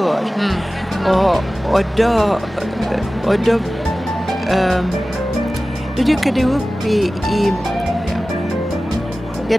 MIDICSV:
0, 0, Header, 1, 5, 480
1, 0, Start_track
1, 0, Key_signature, -1, "major"
1, 0, Tempo, 420757
1, 561, Time_signature, 4, 2, 24, 8
1, 10891, End_track
2, 0, Start_track
2, 0, Title_t, "Grand piano"
2, 0, Program_c, 0, 0
2, 4399, Note_on_c, 0, 81, 89
2, 4456, Note_off_c, 0, 81, 0
2, 4643, Note_on_c, 0, 81, 82
2, 4888, Note_off_c, 0, 81, 0
2, 4889, Note_on_c, 0, 79, 90
2, 5132, Note_off_c, 0, 79, 0
2, 5157, Note_on_c, 0, 77, 77
2, 5631, Note_on_c, 0, 74, 68
2, 5632, Note_off_c, 0, 77, 0
2, 5862, Note_off_c, 0, 74, 0
2, 5878, Note_on_c, 0, 72, 73
2, 6106, Note_off_c, 0, 72, 0
2, 6114, Note_on_c, 0, 74, 77
2, 7012, Note_off_c, 0, 74, 0
2, 8253, Note_on_c, 0, 81, 95
2, 8481, Note_off_c, 0, 81, 0
2, 8498, Note_on_c, 0, 81, 87
2, 8732, Note_on_c, 0, 79, 83
2, 8737, Note_off_c, 0, 81, 0
2, 8966, Note_on_c, 0, 77, 72
2, 8974, Note_off_c, 0, 79, 0
2, 9459, Note_off_c, 0, 77, 0
2, 9467, Note_on_c, 0, 74, 71
2, 9702, Note_off_c, 0, 74, 0
2, 9708, Note_on_c, 0, 72, 74
2, 9920, Note_off_c, 0, 72, 0
2, 9952, Note_on_c, 0, 74, 60
2, 10853, Note_off_c, 0, 74, 0
2, 10891, End_track
3, 0, Start_track
3, 0, Title_t, "Nylon-string guitar"
3, 0, Program_c, 1, 24
3, 566, Note_on_c, 1, 53, 47
3, 572, Note_on_c, 1, 57, 43
3, 575, Note_on_c, 1, 67, 46
3, 576, Note_on_c, 1, 64, 44
3, 875, Note_off_c, 1, 57, 0
3, 875, Note_off_c, 1, 64, 0
3, 877, Note_off_c, 1, 67, 0
3, 1038, Note_on_c, 1, 57, 43
3, 1046, Note_on_c, 1, 64, 45
3, 1051, Note_on_c, 1, 67, 50
3, 1348, Note_off_c, 1, 57, 0
3, 1353, Note_off_c, 1, 64, 0
3, 1354, Note_off_c, 1, 67, 0
3, 1500, Note_off_c, 1, 53, 0
3, 1529, Note_on_c, 1, 48, 43
3, 1533, Note_on_c, 1, 57, 45
3, 1539, Note_on_c, 1, 64, 42
3, 1543, Note_on_c, 1, 67, 50
3, 2004, Note_off_c, 1, 57, 0
3, 2006, Note_off_c, 1, 64, 0
3, 2009, Note_off_c, 1, 67, 0
3, 2244, Note_on_c, 1, 57, 52
3, 2249, Note_on_c, 1, 64, 55
3, 2256, Note_on_c, 1, 67, 53
3, 2460, Note_off_c, 1, 48, 0
3, 2499, Note_on_c, 1, 53, 47
3, 2924, Note_off_c, 1, 57, 0
3, 2926, Note_off_c, 1, 64, 0
3, 2929, Note_off_c, 1, 67, 0
3, 2959, Note_on_c, 1, 57, 44
3, 2963, Note_on_c, 1, 64, 45
3, 2973, Note_on_c, 1, 67, 52
3, 3269, Note_off_c, 1, 57, 0
3, 3271, Note_off_c, 1, 64, 0
3, 3276, Note_off_c, 1, 67, 0
3, 3426, Note_off_c, 1, 53, 0
3, 3433, Note_on_c, 1, 48, 46
3, 3435, Note_on_c, 1, 57, 44
3, 3441, Note_on_c, 1, 67, 51
3, 3442, Note_on_c, 1, 64, 53
3, 3913, Note_off_c, 1, 57, 0
3, 3917, Note_off_c, 1, 67, 0
3, 3918, Note_off_c, 1, 64, 0
3, 4155, Note_on_c, 1, 60, 52
3, 4158, Note_on_c, 1, 64, 51
3, 4164, Note_on_c, 1, 69, 55
3, 4373, Note_off_c, 1, 48, 0
3, 4402, Note_on_c, 1, 53, 45
3, 4840, Note_off_c, 1, 60, 0
3, 4840, Note_off_c, 1, 64, 0
3, 4844, Note_off_c, 1, 69, 0
3, 4871, Note_on_c, 1, 60, 42
3, 4877, Note_on_c, 1, 69, 46
3, 5337, Note_off_c, 1, 53, 0
3, 5362, Note_on_c, 1, 48, 45
3, 5557, Note_off_c, 1, 60, 0
3, 5560, Note_off_c, 1, 69, 0
3, 5598, Note_on_c, 1, 60, 50
3, 5603, Note_on_c, 1, 64, 51
3, 5611, Note_on_c, 1, 69, 57
3, 6042, Note_off_c, 1, 64, 0
3, 6043, Note_off_c, 1, 60, 0
3, 6044, Note_off_c, 1, 69, 0
3, 6067, Note_on_c, 1, 51, 53
3, 6075, Note_on_c, 1, 58, 50
3, 6080, Note_on_c, 1, 62, 55
3, 6297, Note_off_c, 1, 48, 0
3, 6318, Note_on_c, 1, 48, 50
3, 6756, Note_off_c, 1, 51, 0
3, 6757, Note_off_c, 1, 58, 0
3, 6762, Note_off_c, 1, 62, 0
3, 6793, Note_on_c, 1, 51, 47
3, 6799, Note_on_c, 1, 58, 44
3, 6803, Note_on_c, 1, 62, 52
3, 7120, Note_off_c, 1, 51, 0
3, 7123, Note_off_c, 1, 58, 0
3, 7123, Note_off_c, 1, 62, 0
3, 7255, Note_off_c, 1, 48, 0
3, 7273, Note_on_c, 1, 47, 52
3, 7281, Note_on_c, 1, 57, 50
3, 7287, Note_on_c, 1, 63, 49
3, 7293, Note_on_c, 1, 68, 51
3, 7483, Note_off_c, 1, 57, 0
3, 7484, Note_off_c, 1, 63, 0
3, 7489, Note_off_c, 1, 68, 0
3, 7521, Note_on_c, 1, 57, 54
3, 7528, Note_on_c, 1, 63, 54
3, 7531, Note_on_c, 1, 68, 61
3, 7963, Note_off_c, 1, 57, 0
3, 7967, Note_off_c, 1, 63, 0
3, 7967, Note_off_c, 1, 68, 0
3, 8000, Note_on_c, 1, 55, 60
3, 8007, Note_on_c, 1, 62, 55
3, 8016, Note_on_c, 1, 65, 58
3, 8214, Note_off_c, 1, 47, 0
3, 8239, Note_on_c, 1, 46, 49
3, 8683, Note_off_c, 1, 55, 0
3, 8687, Note_off_c, 1, 62, 0
3, 8689, Note_off_c, 1, 65, 0
3, 8726, Note_on_c, 1, 55, 47
3, 8726, Note_on_c, 1, 62, 44
3, 8728, Note_on_c, 1, 65, 47
3, 9177, Note_off_c, 1, 46, 0
3, 9201, Note_off_c, 1, 62, 0
3, 9201, Note_off_c, 1, 65, 0
3, 9202, Note_off_c, 1, 55, 0
3, 9208, Note_on_c, 1, 53, 52
3, 9452, Note_on_c, 1, 55, 52
3, 9459, Note_on_c, 1, 62, 53
3, 9463, Note_on_c, 1, 65, 54
3, 9890, Note_off_c, 1, 55, 0
3, 9891, Note_off_c, 1, 62, 0
3, 9895, Note_off_c, 1, 65, 0
3, 9929, Note_on_c, 1, 56, 57
3, 9936, Note_on_c, 1, 62, 54
3, 9942, Note_on_c, 1, 64, 59
3, 10142, Note_off_c, 1, 53, 0
3, 10180, Note_on_c, 1, 46, 48
3, 10609, Note_off_c, 1, 56, 0
3, 10612, Note_off_c, 1, 62, 0
3, 10615, Note_off_c, 1, 64, 0
3, 10655, Note_on_c, 1, 56, 46
3, 10663, Note_on_c, 1, 62, 47
3, 10668, Note_on_c, 1, 64, 50
3, 10891, Note_off_c, 1, 46, 0
3, 10891, Note_off_c, 1, 56, 0
3, 10891, Note_off_c, 1, 62, 0
3, 10891, Note_off_c, 1, 64, 0
3, 10891, End_track
4, 0, Start_track
4, 0, Title_t, "Fingered electric bass"
4, 0, Program_c, 2, 33
4, 571, Note_on_c, 2, 29, 71
4, 1240, Note_off_c, 2, 29, 0
4, 1284, Note_on_c, 2, 36, 68
4, 1506, Note_off_c, 2, 36, 0
4, 1527, Note_on_c, 2, 36, 71
4, 1747, Note_off_c, 2, 36, 0
4, 1760, Note_on_c, 2, 36, 66
4, 2489, Note_off_c, 2, 36, 0
4, 2489, Note_on_c, 2, 29, 75
4, 3159, Note_off_c, 2, 29, 0
4, 3210, Note_on_c, 2, 36, 79
4, 3429, Note_off_c, 2, 36, 0
4, 3447, Note_on_c, 2, 36, 72
4, 3667, Note_off_c, 2, 36, 0
4, 3684, Note_on_c, 2, 36, 68
4, 4356, Note_off_c, 2, 36, 0
4, 4400, Note_on_c, 2, 41, 77
4, 5074, Note_off_c, 2, 41, 0
4, 5123, Note_on_c, 2, 36, 72
4, 5345, Note_off_c, 2, 36, 0
4, 5365, Note_on_c, 2, 36, 78
4, 5586, Note_off_c, 2, 36, 0
4, 5591, Note_on_c, 2, 36, 67
4, 6270, Note_off_c, 2, 36, 0
4, 6325, Note_on_c, 2, 36, 80
4, 6997, Note_off_c, 2, 36, 0
4, 7042, Note_on_c, 2, 43, 79
4, 7265, Note_off_c, 2, 43, 0
4, 7287, Note_on_c, 2, 35, 78
4, 7505, Note_off_c, 2, 35, 0
4, 7511, Note_on_c, 2, 42, 77
4, 8191, Note_off_c, 2, 42, 0
4, 8243, Note_on_c, 2, 34, 79
4, 8917, Note_off_c, 2, 34, 0
4, 8964, Note_on_c, 2, 41, 86
4, 9187, Note_off_c, 2, 41, 0
4, 9207, Note_on_c, 2, 41, 77
4, 9428, Note_off_c, 2, 41, 0
4, 9440, Note_on_c, 2, 41, 71
4, 10117, Note_off_c, 2, 41, 0
4, 10176, Note_on_c, 2, 34, 73
4, 10845, Note_off_c, 2, 34, 0
4, 10891, End_track
5, 0, Start_track
5, 0, Title_t, "Drums"
5, 568, Note_on_c, 9, 36, 48
5, 568, Note_on_c, 9, 42, 34
5, 682, Note_off_c, 9, 36, 0
5, 682, Note_off_c, 9, 42, 0
5, 807, Note_on_c, 9, 42, 24
5, 921, Note_off_c, 9, 42, 0
5, 1041, Note_on_c, 9, 37, 51
5, 1041, Note_on_c, 9, 42, 38
5, 1155, Note_off_c, 9, 37, 0
5, 1155, Note_off_c, 9, 42, 0
5, 1281, Note_on_c, 9, 42, 24
5, 1395, Note_off_c, 9, 42, 0
5, 1524, Note_on_c, 9, 37, 52
5, 1524, Note_on_c, 9, 42, 35
5, 1526, Note_on_c, 9, 36, 47
5, 1638, Note_off_c, 9, 37, 0
5, 1638, Note_off_c, 9, 42, 0
5, 1640, Note_off_c, 9, 36, 0
5, 1766, Note_on_c, 9, 42, 23
5, 1880, Note_off_c, 9, 42, 0
5, 2006, Note_on_c, 9, 42, 35
5, 2120, Note_off_c, 9, 42, 0
5, 2247, Note_on_c, 9, 42, 23
5, 2362, Note_off_c, 9, 42, 0
5, 2485, Note_on_c, 9, 37, 51
5, 2485, Note_on_c, 9, 42, 40
5, 2486, Note_on_c, 9, 36, 52
5, 2599, Note_off_c, 9, 37, 0
5, 2599, Note_off_c, 9, 42, 0
5, 2600, Note_off_c, 9, 36, 0
5, 2729, Note_on_c, 9, 42, 24
5, 2843, Note_off_c, 9, 42, 0
5, 2966, Note_on_c, 9, 42, 40
5, 3080, Note_off_c, 9, 42, 0
5, 3212, Note_on_c, 9, 37, 50
5, 3212, Note_on_c, 9, 42, 23
5, 3326, Note_off_c, 9, 37, 0
5, 3326, Note_off_c, 9, 42, 0
5, 3448, Note_on_c, 9, 36, 47
5, 3452, Note_on_c, 9, 42, 33
5, 3562, Note_off_c, 9, 36, 0
5, 3566, Note_off_c, 9, 42, 0
5, 3685, Note_on_c, 9, 42, 23
5, 3800, Note_off_c, 9, 42, 0
5, 3920, Note_on_c, 9, 37, 53
5, 3920, Note_on_c, 9, 42, 36
5, 4034, Note_off_c, 9, 37, 0
5, 4034, Note_off_c, 9, 42, 0
5, 4162, Note_on_c, 9, 42, 24
5, 4276, Note_off_c, 9, 42, 0
5, 4391, Note_on_c, 9, 42, 52
5, 4399, Note_on_c, 9, 36, 52
5, 4505, Note_off_c, 9, 42, 0
5, 4513, Note_off_c, 9, 36, 0
5, 4637, Note_on_c, 9, 42, 38
5, 4751, Note_off_c, 9, 42, 0
5, 4881, Note_on_c, 9, 37, 58
5, 4881, Note_on_c, 9, 42, 42
5, 4995, Note_off_c, 9, 37, 0
5, 4995, Note_off_c, 9, 42, 0
5, 5122, Note_on_c, 9, 36, 22
5, 5123, Note_on_c, 9, 42, 40
5, 5236, Note_off_c, 9, 36, 0
5, 5238, Note_off_c, 9, 42, 0
5, 5359, Note_on_c, 9, 37, 49
5, 5359, Note_on_c, 9, 42, 52
5, 5362, Note_on_c, 9, 36, 49
5, 5473, Note_off_c, 9, 37, 0
5, 5473, Note_off_c, 9, 42, 0
5, 5476, Note_off_c, 9, 36, 0
5, 5604, Note_on_c, 9, 42, 39
5, 5718, Note_off_c, 9, 42, 0
5, 5844, Note_on_c, 9, 42, 43
5, 5958, Note_off_c, 9, 42, 0
5, 6081, Note_on_c, 9, 42, 42
5, 6082, Note_on_c, 9, 36, 23
5, 6195, Note_off_c, 9, 42, 0
5, 6196, Note_off_c, 9, 36, 0
5, 6322, Note_on_c, 9, 36, 55
5, 6322, Note_on_c, 9, 37, 51
5, 6322, Note_on_c, 9, 42, 49
5, 6436, Note_off_c, 9, 37, 0
5, 6436, Note_off_c, 9, 42, 0
5, 6437, Note_off_c, 9, 36, 0
5, 6561, Note_on_c, 9, 42, 38
5, 6675, Note_off_c, 9, 42, 0
5, 6805, Note_on_c, 9, 42, 42
5, 6919, Note_off_c, 9, 42, 0
5, 7040, Note_on_c, 9, 37, 53
5, 7040, Note_on_c, 9, 42, 36
5, 7043, Note_on_c, 9, 36, 23
5, 7154, Note_off_c, 9, 37, 0
5, 7154, Note_off_c, 9, 42, 0
5, 7157, Note_off_c, 9, 36, 0
5, 7283, Note_on_c, 9, 36, 51
5, 7283, Note_on_c, 9, 42, 46
5, 7397, Note_off_c, 9, 36, 0
5, 7397, Note_off_c, 9, 42, 0
5, 7519, Note_on_c, 9, 42, 37
5, 7633, Note_off_c, 9, 42, 0
5, 7762, Note_on_c, 9, 37, 54
5, 7762, Note_on_c, 9, 42, 38
5, 7876, Note_off_c, 9, 37, 0
5, 7876, Note_off_c, 9, 42, 0
5, 8000, Note_on_c, 9, 42, 40
5, 8002, Note_on_c, 9, 36, 22
5, 8114, Note_off_c, 9, 42, 0
5, 8116, Note_off_c, 9, 36, 0
5, 8236, Note_on_c, 9, 42, 53
5, 8241, Note_on_c, 9, 36, 52
5, 8350, Note_off_c, 9, 42, 0
5, 8355, Note_off_c, 9, 36, 0
5, 8481, Note_on_c, 9, 42, 41
5, 8595, Note_off_c, 9, 42, 0
5, 8720, Note_on_c, 9, 37, 54
5, 8720, Note_on_c, 9, 42, 42
5, 8834, Note_off_c, 9, 37, 0
5, 8834, Note_off_c, 9, 42, 0
5, 8964, Note_on_c, 9, 36, 22
5, 8965, Note_on_c, 9, 42, 42
5, 9078, Note_off_c, 9, 36, 0
5, 9079, Note_off_c, 9, 42, 0
5, 9208, Note_on_c, 9, 36, 51
5, 9208, Note_on_c, 9, 37, 52
5, 9208, Note_on_c, 9, 42, 48
5, 9322, Note_off_c, 9, 36, 0
5, 9322, Note_off_c, 9, 37, 0
5, 9322, Note_off_c, 9, 42, 0
5, 9456, Note_on_c, 9, 42, 40
5, 9570, Note_off_c, 9, 42, 0
5, 9692, Note_on_c, 9, 42, 41
5, 9806, Note_off_c, 9, 42, 0
5, 9929, Note_on_c, 9, 36, 22
5, 9929, Note_on_c, 9, 42, 43
5, 10043, Note_off_c, 9, 36, 0
5, 10043, Note_off_c, 9, 42, 0
5, 10164, Note_on_c, 9, 37, 52
5, 10164, Note_on_c, 9, 42, 57
5, 10171, Note_on_c, 9, 36, 52
5, 10278, Note_off_c, 9, 37, 0
5, 10278, Note_off_c, 9, 42, 0
5, 10285, Note_off_c, 9, 36, 0
5, 10402, Note_on_c, 9, 42, 41
5, 10516, Note_off_c, 9, 42, 0
5, 10653, Note_on_c, 9, 42, 41
5, 10767, Note_off_c, 9, 42, 0
5, 10891, End_track
0, 0, End_of_file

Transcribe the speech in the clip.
hör. Mm. Och, och då, och då, um, då dyker det upp i, i Ja,